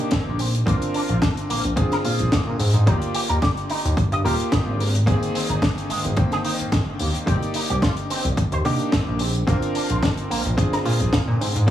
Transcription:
Already playing: A#3 D4 D#4 G4
0.11 C4, kick, snare, closed hi-hat
0.27 A#1
0.39 C4, open hi-hat
0.55 closed hi-hat
0.66 A#1 A#3 C4 D4 F4 A#4, kick, closed hi-hat
0.82 closed hi-hat
0.94 D4, open hi-hat
1.09 A#1 F4, closed hi-hat
1.22 D4, kick, snare, closed hi-hat
1.37 closed hi-hat
1.50 A#1 A#3, open hi-hat
1.64 A#1, closed hi-hat
1.76 C4 D4 F4 G#4, kick, closed hi-hat
1.92 A#4, snare, closed hi-hat
2.05 A#2 F4, open hi-hat
2.19 A#1, closed hi-hat
2.32 A#3, kick, snare, closed hi-hat
2.47 A#2
2.59 G#2 C4, open hi-hat
2.74 G#2, closed hi-hat
2.86 D#2 A#3 D#4 F4 G4 D5, kick, closed hi-hat
3.02 closed hi-hat
3.14 G4, open hi-hat
3.29 D#2 A#4, closed hi-hat
3.42 G4, kick, snare, closed hi-hat
3.57 closed hi-hat
3.70 D#4, open hi-hat
3.85 D#2, closed hi-hat
3.97 G2, kick, closed hi-hat
4.12 G2 D#5, closed hi-hat
4.24 D#1 A#3 F4 G4 A#4, open hi-hat
4.40 closed hi-hat
4.52 D#4, kick, snare, closed hi-hat
4.67 G#1
4.80 A#3, open hi-hat
4.95 closed hi-hat
5.06 G#1 D#3 G#3 A#3 C4 G#4, kick, closed hi-hat
5.23 closed hi-hat
5.35 C4, open hi-hat
5.49 G#1 D#4, closed hi-hat
5.62 D4, kick, snare, closed hi-hat
5.78 closed hi-hat
5.90 G#1 G#3, open hi-hat
6.05 G#1, closed hi-hat
6.16 D#3 A#3 C4 G5, kick, closed hi-hat
6.32 G#4, snare, closed hi-hat
6.45 D#4, open hi-hat
6.59 G#1, closed hi-hat
6.72 G#1 G#3, kick, snare, closed hi-hat
6.99 D#2 A#3, open hi-hat
7.15 closed hi-hat
7.26 C2 A#3 C4 D#4 G4 D5, kick, closed hi-hat
7.43 closed hi-hat
7.54 D#4, open hi-hat
7.70 C2 G4, closed hi-hat
7.82 F4, kick, snare, closed hi-hat
7.97 closed hi-hat
8.10 C4, open hi-hat
8.25 C2, closed hi-hat
8.37 D#2, kick, closed hi-hat
8.52 D#2 C5, closed hi-hat
8.65 C3 A#3 D4 D#4 G4, open hi-hat
8.80 closed hi-hat
8.92 C4, kick, snare, closed hi-hat
9.07 A#1
9.19 C4, open hi-hat
9.35 closed hi-hat
9.47 A#1 A#3 C4 D4 F4 A#4, kick, closed hi-hat
9.62 closed hi-hat
9.75 D4, open hi-hat
9.90 A#1 F4, closed hi-hat
10.03 D4, kick, snare, closed hi-hat
10.17 closed hi-hat
10.30 A#1 A#3, open hi-hat
10.45 A#1, closed hi-hat
10.57 C4 D4 F4 G#4, kick, closed hi-hat
10.73 A#4, snare, closed hi-hat
10.85 A#2 F4, open hi-hat
11.00 A#1, closed hi-hat
11.13 A#3, kick, snare, closed hi-hat
11.28 A#2
11.41 G#2 C4, open hi-hat
11.56 G#2, closed hi-hat
11.67 A#3 D5

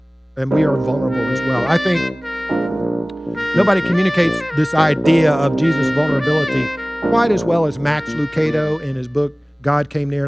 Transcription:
0.51 C2 G3 C4 D#4 A#4
0.99 C2
1.09 C3 A#4
1.28 C3
1.56 C2
1.67 D5
1.85 C2
1.94 C2 C5
2.24 A#4
2.49 A#1 G#3 D4 F4 A#4
2.69 A1
2.79 A#1
3.26 A#1
3.35 A#2 A#4
3.54 A#2
3.83 A#1
3.93 D5
4.11 A#1
4.20 A#1
4.41 C5
4.50 A#4
4.77 G#1
4.96 B1
5.04 C2 G3 C4 D#4 A#4
5.52 C2
5.62 C3 A#4
5.80 C3
6.09 C2
6.20 D5
6.37 C2
6.46 C2 C5
6.77 A#4
7.02 A#1 G#3 D4 F4 A#4
7.22 A1
7.32 A#1
7.79 A#1
7.88 A#2 A#4
8.07 A#2
8.35 A#1
8.45 A#2 D5
8.64 G#2
8.92 A#1
9.03 D5
9.20 G1
9.30 G#1
9.48 A1

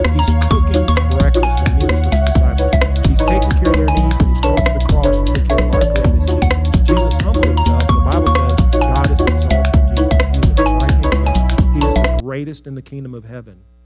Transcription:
Already playing: D#4 F4 F#4 C#5 F5
0.04 D#2, cross-stick, shaker
0.19 F#5 A#5, closed hi-hat
0.28 D#2, closed hi-hat, shaker
0.42 finger snap, closed hi-hat, shaker
0.51 D#2 C#6, kick, shaker
0.74 D#4 F4 F#4 C#5, closed hi-hat, shaker
0.88 D#2 C#6, closed hi-hat, shaker
0.96 C#6, cross-stick, shaker
1.11 closed hi-hat
1.20 A#1, kick, closed hi-hat, shaker
1.34 D#4 F4 F#4 C#5, closed hi-hat, shaker
1.43 G#5, shaker
1.57 D#2, closed hi-hat
1.66 finger snap, kick, closed hi-hat, shaker
1.80 D#4 F4 F#4 C#5, closed hi-hat, shaker
1.89 D#2, cross-stick, shaker
2.04 closed hi-hat
2.12 C#2 E4 E5, closed hi-hat, shaker
2.27 finger snap, closed hi-hat, shaker
2.31 D#5
2.35 C#2, kick, shaker
2.58 D#4 E4 B4 C#5, closed hi-hat, shaker
2.73 C#2 E5, kick, closed hi-hat, shaker
2.81 cross-stick, shaker
2.96 B5, closed hi-hat
3.04 G#1, kick, closed hi-hat, shaker
3.19 D#4 E4 B4 C#5, closed hi-hat, shaker
3.28 G#5, shaker
3.42 C#2, closed hi-hat
3.50 finger snap, kick, closed hi-hat, shaker
3.65 D#4 E4 B4 C#5, closed hi-hat, shaker
3.74 C#2, cross-stick, shaker
3.88 G#5, closed hi-hat
3.96 B1 D4, closed hi-hat, shaker
4.11 finger snap, closed hi-hat, shaker
4.20 B1, kick, shaker
4.33 C#5, shaker
4.43 D4 A4 B4 C#5 A5, closed hi-hat, shaker
4.57 B1 E5, kick, closed hi-hat, shaker
4.66 E5, cross-stick, shaker
4.80 closed hi-hat, shaker
4.89 F#1 A5, kick, closed hi-hat, shaker
5.04 D4 A4 B4 C#5, closed hi-hat, shaker
5.13 shaker
5.26 B1, closed hi-hat, shaker
5.35 finger snap, kick, closed hi-hat, shaker
5.50 D4 A4 B4 C#5 E5, closed hi-hat, shaker
5.58 B1, cross-stick, shaker
5.73 D4 A4 B4 C#5, kick, closed hi-hat, shaker
5.81 A1 D5, closed hi-hat, shaker
5.96 finger snap, closed hi-hat, shaker
6.05 D#2 F5, kick, shaker
6.28 D#4 F4 F#4 C#5, closed hi-hat, shaker
6.42 D#2 F#5, kick, closed hi-hat, shaker
6.50 cross-stick, shaker
6.65 closed hi-hat
6.73 A#1, kick, closed hi-hat, shaker
6.88 D#4 F4 F#4 C#5, closed hi-hat, shaker
6.97 A#5, shaker
7.09 D#2 F#5, closed hi-hat
7.19 finger snap, kick, closed hi-hat, shaker
7.34 D#4 F4 F#4 C#5, closed hi-hat, shaker
7.43 D#2, cross-stick, shaker
7.57 A#5, closed hi-hat
7.66 D#2, closed hi-hat, shaker
7.80 finger snap, closed hi-hat, shaker
7.88 D#2 C#6, kick, shaker
8.12 D#4 F4 F#4 C#5, closed hi-hat, shaker
8.27 D#2 C#6, closed hi-hat, shaker
8.35 C#6, cross-stick, shaker
8.50 closed hi-hat
8.58 A#1, kick, closed hi-hat, shaker
8.72 D#4 F4 F#4 C#5, closed hi-hat, shaker
8.81 G#5, shaker
8.96 D#2, closed hi-hat
9.04 finger snap, kick, closed hi-hat, shaker
9.19 D#4 F4 F#4 C#5, closed hi-hat, shaker
9.27 D#2, cross-stick, shaker
9.42 closed hi-hat
9.50 C#2 E4 E5, closed hi-hat, shaker
9.65 finger snap, closed hi-hat, shaker
9.74 C#2, kick, shaker
9.86 D#5
9.97 D#4 E4 B4 C#5, closed hi-hat, shaker
10.11 C#2 E5, kick, closed hi-hat, shaker
10.19 cross-stick, shaker
10.34 B5, closed hi-hat
10.43 G#1, kick, closed hi-hat, shaker
10.57 D#4 E4 B4 C#5, closed hi-hat, shaker
10.66 G#5, shaker
10.80 C#2, closed hi-hat
10.89 finger snap, kick, closed hi-hat, shaker
11.03 D#4 E4 B4 C#5, closed hi-hat, shaker
11.12 C#2, cross-stick, shaker
11.26 G#5, closed hi-hat
11.35 B1 D4, closed hi-hat, shaker
11.50 finger snap, closed hi-hat, shaker
11.58 B1, kick, shaker
11.81 D4 A4 B4 C#5 A5, closed hi-hat, shaker
11.95 B1 E5, closed hi-hat, shaker
12.04 E5, cross-stick, shaker

